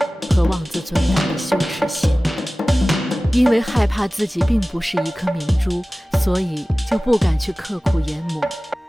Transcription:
0.01 closed hi-hat soft
0.01 low woodblock medium
0.22 closed hi-hat medium
0.22 high bongo soft
0.31 kick loud
0.31 closed hi-hat medium
0.45 high bongo medium
0.52 closed hi-hat medium
0.65 closed hi-hat soft
0.74 closed hi-hat medium
0.74 high bongo medium
0.95 kick loud
0.95 open hi-hat loud
0.95 high bongo medium
0.95 high conga medium
0.95 low woodblock medium
1.08 low conga loud
1.17 snare loud
1.17 clap medium
1.17 closed hi-hat medium
1.17 high conga medium
1.30 high bongo medium
1.39 closed hi-hat medium
1.52 high bongo medium
1.52 low woodblock medium
1.60 snare medium
1.60 closed hi-hat medium
1.73 closed hi-hat soft
1.82 high bongo medium
1.82 low woodblock medium
1.95 closed hi-hat medium
2.03 kick loud
2.03 closed hi-hat medium
2.03 high bongo medium
2.25 snare medium
2.25 closed hi-hat medium
2.38 closed hi-hat soft
2.38 high bongo medium
2.47 closed hi-hat medium
2.59 high bongo medium
2.68 kick loud
2.68 open hi-hat loud
2.68 high conga medium
2.68 low woodblock medium
2.81 low conga medium
2.89 snare loud
2.89 clap medium
2.89 closed hi-hat medium
2.89 high bongo medium
2.89 high conga medium
3.11 closed hi-hat medium
3.11 high bongo medium
3.24 kick medium
3.33 closed hi-hat medium
3.46 closed hi-hat soft
3.46 high bongo medium
3.46 low woodblock medium
3.68 closed hi-hat medium
3.68 high bongo medium
3.76 kick loud
3.76 closed hi-hat medium
3.98 closed hi-hat soft
4.11 closed hi-hat soft
4.19 closed hi-hat medium
4.41 kick loud
4.41 closed hi-hat soft
4.41 low woodblock soft
4.62 closed hi-hat medium
4.84 closed hi-hat soft
4.97 low woodblock medium
5.06 closed hi-hat medium
5.19 closed hi-hat soft
5.27 low woodblock soft
5.40 closed hi-hat medium
5.49 kick loud
5.49 closed hi-hat medium
5.70 closed hi-hat soft
5.84 closed hi-hat soft
5.92 closed hi-hat medium
6.14 kick loud
6.14 closed hi-hat soft
6.14 low woodblock soft
6.35 closed hi-hat medium
6.57 closed hi-hat soft
6.70 kick medium
6.78 closed hi-hat medium
6.92 closed hi-hat soft
6.92 low woodblock medium
7.13 closed hi-hat medium
7.21 kick loud
7.21 closed hi-hat medium
7.43 closed hi-hat soft
7.56 closed hi-hat soft
7.65 closed hi-hat medium
7.86 kick loud
7.86 closed hi-hat soft
7.86 low woodblock soft
8.08 closed hi-hat medium
8.29 closed hi-hat soft
8.42 low woodblock medium
8.51 closed hi-hat medium
8.64 closed hi-hat soft

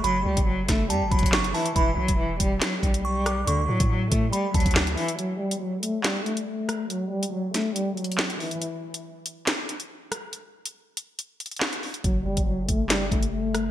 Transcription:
0.04 0.25 F#1 loud
0.04 0.24 F#3 medium
0.04 0.86 B5 loud
0.04 closed hi-hat medium
0.26 0.37 C#2 loud
0.26 0.45 G3 medium
0.37 0.67 F#1 loud
0.37 kick loud
0.37 closed hi-hat medium
0.47 0.67 F#3 medium
0.69 0.92 F#1 loud
0.69 0.88 A3 medium
0.69 kick medium
0.69 snare medium
0.69 closed hi-hat loud
0.90 1.03 F#2 loud
0.90 1.10 G3 medium
0.90 1.10 A5 medium
0.90 closed hi-hat medium
1.01 1.11 F#1 loud
1.11 1.22 F#1 loud
1.11 1.52 F#3 medium
1.11 1.32 B5 medium
1.11 kick loud
1.11 closed hi-hat soft
1.19 closed hi-hat medium
1.23 1.32 F#1 loud
1.23 kick loud
1.23 closed hi-hat medium
1.33 1.54 F#1 loud
1.33 1.53 C#6 medium
1.33 snare loud
1.33 clap medium
1.44 closed hi-hat medium
1.54 1.74 E3 medium
1.54 1.75 A5 medium
1.54 open hi-hat medium
1.66 closed hi-hat medium
1.76 1.96 E1 loud
1.76 1.95 E3 medium
1.76 3.01 B5 loud
1.76 kick loud
1.76 closed hi-hat medium
1.97 2.08 B1 loud
1.97 2.17 F#3 medium
2.08 2.39 E1 loud
2.08 kick loud
2.08 closed hi-hat medium
2.19 2.38 E3 medium
2.40 2.61 E1 loud
2.40 2.59 G3 medium
2.40 kick medium
2.40 closed hi-hat loud
2.61 2.81 F#3 medium
2.61 snare loud
2.61 clap medium
2.61 closed hi-hat medium
2.83 3.45 B1 loud
2.83 3.02 G3 medium
2.83 kick loud
2.83 closed hi-hat medium
2.94 closed hi-hat medium
3.04 3.45 G3 medium
3.04 3.25 C#6 medium
3.26 3.46 D6 medium
3.26 cross-stick loud
3.26 closed hi-hat medium
3.47 3.68 D2 loud
3.47 3.66 D3 medium
3.47 4.29 C#6 loud
3.47 closed hi-hat medium
3.69 3.80 A2 loud
3.69 3.88 F#3 medium
3.80 4.10 A2 loud
3.80 kick loud
3.80 closed hi-hat medium
3.90 4.09 F#3 medium
4.11 4.32 A2 loud
4.11 4.31 A3 medium
4.11 kick medium
4.11 closed hi-hat loud
4.33 4.52 G3 medium
4.33 4.53 B5 medium
4.33 closed hi-hat medium
4.54 4.65 D2 loud
4.54 4.95 F#3 medium
4.54 4.75 A5 medium
4.54 kick loud
4.54 closed hi-hat medium
4.60 closed hi-hat medium
4.66 4.75 D2 loud
4.66 kick loud
4.66 closed hi-hat medium
4.71 closed hi-hat medium
4.76 4.96 D2 loud
4.76 snare loud
4.76 clap medium
4.87 closed hi-hat medium
4.97 5.16 E3 medium
4.97 open hi-hat medium
5.08 closed hi-hat medium
5.19 5.38 F#3 medium
5.19 closed hi-hat medium
5.40 5.59 G3 medium
5.51 closed hi-hat medium
5.61 5.81 F#3 medium
5.83 6.02 A3 medium
5.83 closed hi-hat loud
6.04 6.24 G3 loud
6.04 snare loud
6.04 clap medium
6.04 closed hi-hat medium
6.26 6.45 A3 medium
6.26 closed hi-hat medium
6.37 closed hi-hat medium
6.47 6.87 A3 medium
6.69 cross-stick medium
6.69 closed hi-hat medium
6.90 7.09 F#3 medium
6.90 closed hi-hat medium
7.11 7.31 G3 medium
7.23 closed hi-hat medium
7.33 7.52 F#3 medium
7.54 7.74 A3 medium
7.54 snare medium
7.54 closed hi-hat loud
7.76 7.95 G3 medium
7.76 closed hi-hat medium
7.97 8.37 F#3 medium
7.97 closed hi-hat soft
8.04 closed hi-hat medium
8.12 closed hi-hat medium
8.18 snare loud
8.18 clap medium
8.30 closed hi-hat medium
8.40 8.59 E3 medium
8.40 open hi-hat medium
8.51 closed hi-hat medium
8.62 closed hi-hat medium
8.94 closed hi-hat medium
9.26 closed hi-hat loud
9.47 snare loud
9.47 clap medium
9.47 closed hi-hat medium
9.69 closed hi-hat medium
9.80 closed hi-hat medium
10.12 cross-stick medium
10.12 closed hi-hat medium
10.33 closed hi-hat medium
10.65 closed hi-hat medium
10.97 closed hi-hat loud
11.19 closed hi-hat medium
11.40 closed hi-hat medium
11.46 closed hi-hat medium
11.51 closed hi-hat medium
11.56 closed hi-hat medium
11.61 snare loud
11.61 clap medium
11.73 closed hi-hat medium
11.83 open hi-hat medium
11.94 closed hi-hat medium
12.04 12.25 F#1 loud
12.04 12.24 F#3 medium
12.04 kick loud
12.04 closed hi-hat medium
12.26 12.37 F#1 loud
12.26 12.45 G3 medium
12.37 12.67 F#1 loud
12.37 kick loud
12.37 closed hi-hat medium
12.47 12.67 F#3 medium
12.69 13.10 F#1 loud
12.69 12.88 A3 medium
12.69 kick medium
12.69 closed hi-hat loud
12.90 13.09 G3 loud
12.90 snare loud
12.90 clap medium
12.90 closed hi-hat medium
13.11 13.70 F#1 loud
13.11 13.31 A3 medium
13.11 kick loud
13.11 closed hi-hat medium
13.23 closed hi-hat medium
13.33 13.70 A3 medium
13.54 cross-stick medium
13.54 closed hi-hat medium

